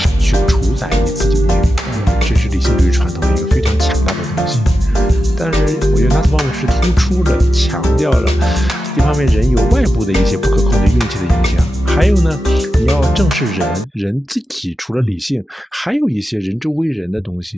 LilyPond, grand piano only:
\new Staff \with { instrumentName = "Grand piano" } { \time 4/4 \key g \minor \tempo 4 = 104 r8 <g bes d' f'>8 r8 <g bes d' f'>8 r8 <g bes d' f'>8 r8 <g bes d' f'>8 | r8 <g c' ees' g'>8 r8 <g c' ees' g'>8 r8 <f a d' f'>8 r8 <f a d' f'>8 | r8 <g bes d' f'>8 r8 <g bes d' g'>8 r8 <g bes d' f'>8 r8 <g bes d' f'>8 | r8 <g c' ees' g'>8 r8 <g c' ees' a'>8 r8 <f a d' f'>8 r8 <f a d' f'>8 |
r8 <g bes d' f'>8 r8 <g bes d' g'>8 r8 <g bes d' g'>8 r8 <g bes d' f'>8 | r8 <g c' ees' g'>8 r8 <g c' ees' g'>8 r8 <f a d' f'>8 r8 <f a d' f'>8 | }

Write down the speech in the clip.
去主宰你自己的命运。呃，这是理性主义传统一个非常强大的东西。但是，我觉得纳斯鲍姆是突出了强调了，一方面人有外部的一些不可控的运气的影响，还有呢，你要正视人人自己除了理性，还有一些人周围人的东西。